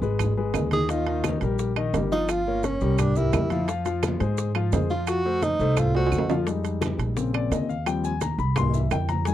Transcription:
0.02 upright bass G#1, grand piano G#3 G#4 B4, high conga, maracas
0.19 high conga, low conga, high timbale, claves, maracas
0.37 grand piano G#3 G#4 B4, high conga
0.54 upright bass D#2, high conga, high timbale, low timbale, claves, maracas
0.71 grand piano D#3 D#4 D#5, tenor saxophone G#4, high conga, high timbale, maracas
0.89 grand piano D#3 D#4 D#5, tenor saxophone F4, high bongo, high conga, high timbale, maracas
1.07 grand piano D#3 D#4 D#5, high bongo, high conga, high timbale
1.24 high bongo, high conga, high timbale, low timbale, claves, maracas
1.41 upright bass A#1, grand piano G3 G4 A#4, high bongo, high conga, high timbale, maracas
1.59 high bongo, high conga, maracas
1.76 grand piano D#3 D#4 D#5, high bongo, high conga, high timbale, claves
1.93 upright bass G1, grand piano G3 G4 A#4, high bongo, low bongo, high conga, high timbale, low timbale, maracas
2.12 grand piano F3 F4 F5, tenor saxophone D#4, high conga, maracas
2.29 tenor saxophone F4, high bongo, high conga, high timbale, claves, maracas
2.46 grand piano A#3 A#4 C#5, high bongo, high conga
2.63 tenor saxophone C#4, high bongo, high conga, high timbale, low timbale, maracas
2.81 upright bass C2, grand piano G3 G4 A#4, high bongo, high conga, maracas
2.98 tenor saxophone D4, high bongo, high conga, low conga, high timbale, claves, maracas
3.16 grand piano G3 G4 A#4, tenor saxophone E4, high bongo, high conga, low conga, maracas
3.33 upright bass F2, high bongo, low bongo, high conga, high timbale, low timbale, claves, maracas
3.50 grand piano F3 F4 F5, high conga, high timbale, maracas
3.68 grand piano F3 F4 F5, high bongo, high timbale, maracas
3.85 grand piano F3 F4 F5, high bongo, high conga, high timbale, maracas
4.03 high bongo, high conga, high timbale, low timbale, claves, maracas
4.20 upright bass G#2, grand piano G#3 G#4 C5, high bongo, high conga, high timbale, maracas
4.38 high bongo, high conga, maracas
4.55 grand piano F3 F4 F5, high bongo, high conga, high timbale, claves
4.72 upright bass F2, grand piano G#3 G#4 C5, high bongo, low bongo, high conga, high timbale, low timbale, maracas
4.90 grand piano F3 F4 F5, tenor saxophone F4, high conga, maracas
5.07 tenor saxophone F#4, high bongo, high conga, high timbale, claves, maracas
5.25 grand piano A3 A4 C5, high bongo, high conga
5.42 tenor saxophone D#4, high bongo, high conga, high timbale, low timbale, maracas
5.59 upright bass C2, grand piano A3 A4 C5, high bongo, high conga, maracas
5.77 tenor saxophone F4, high bongo, high conga, low conga, high timbale, claves, maracas
5.95 grand piano A3 A4 C5, tenor saxophone F#4, high bongo, high conga, high timbale
6.06 high timbale
6.12 upright bass F2, high bongo, low bongo, high conga, claves, maracas
6.18 low timbale
6.30 grand piano F3 F4 F5, high conga, low timbale, maracas
6.47 grand piano G3 G#3 D#4, high bongo, high conga, high timbale, maracas
6.64 high bongo, high conga, high timbale, maracas
6.81 high bongo, high conga, high timbale, low timbale, claves, maracas
6.99 upright bass A#1, high bongo, high conga, high timbale, maracas
7.16 grand piano C#3 A#3 C4, high bongo, high conga, maracas
7.34 grand piano D5, high bongo, high conga, high timbale, claves
7.51 upright bass D#2, grand piano D#5, high bongo, low bongo, high conga, high timbale, low timbale, maracas
7.69 grand piano F5, high conga, maracas
7.86 grand piano F3 G3 C4 G5, high bongo, high conga, high timbale, claves, maracas
8.04 grand piano G#5, high bongo, high conga, maracas
8.21 grand piano A#5, high bongo, high conga, high timbale, low timbale, maracas
8.38 upright bass C2, grand piano B5, high bongo, high conga, maracas
8.56 grand piano E3 G3 A#3 C6, high bongo, high conga, low conga, high timbale, claves, maracas
8.70 grand piano D#5, high conga, low conga
8.74 grand piano E5, high bongo, maracas
8.91 upright bass F2, grand piano G5, high bongo, low bongo, high conga, high timbale, low timbale, claves, maracas
9.09 grand piano A#5, high conga, high timbale, maracas
9.25 grand piano D#3 G3 G#3 G#5, high bongo, high conga, high timbale, maracas

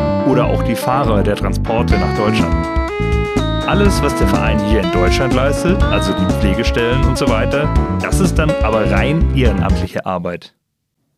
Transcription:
Already playing: grand piano D3 G3 C4 E4, tenor saxophone D4
0.07 fingered electric bass G2
0.19 grand piano D3 G3 C4 E4
0.32 fingered electric bass D3
0.43 fingered electric bass A1, tenor saxophone C4
0.82 tenor saxophone D4
0.92 grand piano B2 E3 A3 D4, muted fingered electric bass stroke
1.05 fingered electric bass G1
1.41 fingered electric bass G1
1.66 grand piano B2 E3 A3 C#4
1.78 fingered electric bass E2
1.90 fingered electric bass A1, grand piano B2 E3 A3 C#4, tenor saxophone F#4, kick, ride
2.02 fingered electric bass C#2
2.15 grand piano B2 E3 A3 C#4, hi-hat pedal, ride
2.27 fingered electric bass A2, snare
2.39 fingered electric bass E2, tenor saxophone E4, snare, ride
2.52 kick
2.63 hi-hat pedal, ride
2.76 kick
2.87 tenor saxophone G#4, muted fingered electric bass stroke, ride
3.00 fingered electric bass A1, snare
3.12 kick, hi-hat pedal, ride
3.25 snare, ride
3.36 fingered electric bass A1, tenor saxophone D#4, snare, ride
3.61 grand piano B2 E3 A3 C#4, hi-hat pedal, ride
3.73 fingered electric bass C#2, snare
3.85 fingered electric bass G1, grand piano B2 E3 A3 C#4, tenor saxophone E4, kick, ride
3.97 fingered electric bass C#2
4.09 grand piano B2 E3 A3 B3, hi-hat pedal, ride
4.22 fingered electric bass G2, kick, ride
4.33 fingered electric bass D2, tenor saxophone D4, snare, ride
4.47 kick
4.58 hi-hat pedal, ride
4.71 kick
4.82 tenor saxophone F4, muted fingered electric bass stroke, ride
4.95 fingered electric bass G1, snare
5.07 kick, hi-hat pedal, ride
5.20 snare
5.31 fingered electric bass G1, tenor saxophone C#4, snare, ride
5.45 snare
5.56 grand piano B2 E3 A3 C#4, hi-hat pedal, ride
5.68 fingered electric bass B1, ride
5.80 fingered electric bass F#1, grand piano B2 E3 A3 C#4, tenor saxophone D#4, kick, ride
5.93 fingered electric bass B1
6.04 grand piano B2 E3 A3 E4, hi-hat pedal, ride
6.18 fingered electric bass F#2, snare
6.29 fingered electric bass C#2, tenor saxophone C#4, snare, ride
6.42 kick
6.54 hi-hat pedal, ride
6.67 kick
6.78 tenor saxophone E4, muted fingered electric bass stroke, ride
6.91 fingered electric bass F#1, snare
7.03 kick, hi-hat pedal, ride
7.15 tenor saxophone C#4, ride
7.27 fingered electric bass F#1, snare, ride
7.51 grand piano B2 E3 A3 B3, hi-hat pedal, ride
7.64 fingered electric bass A1, tenor saxophone E4
7.76 fingered electric bass D2, grand piano E3 A3 D4 F#4, kick, ride
7.88 fingered electric bass F#2
8.00 grand piano E3 A3 D4 F#4, hi-hat pedal, ride
8.12 fingered electric bass D3, kick, snare, ride
8.24 fingered electric bass A1, snare, ride
8.37 kick
8.48 tenor saxophone C#4, hi-hat pedal, ride
8.61 kick
8.72 grand piano G3 A#3 C#4 E4, muted fingered electric bass stroke, ride
8.85 fingered electric bass C2, snare
8.97 kick, hi-hat pedal, ride
9.21 fingered electric bass C2, kick
9.33 mid tom
9.45 grand piano G3 A#3 C#4 G4, kick, hi-hat pedal
9.58 fingered electric bass E2, floor tom
9.69 fingered electric bass F2, grand piano F3 A#3 D#4 G#4, kick, crash

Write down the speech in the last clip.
Oder auch die Fahrer der Transporte nach Deutschland. Alles, was der Verein hier in Deutschland leistet, also die Pflegestellen und so weiter, das ist dann aber rein ehrenamtliche Arbeit.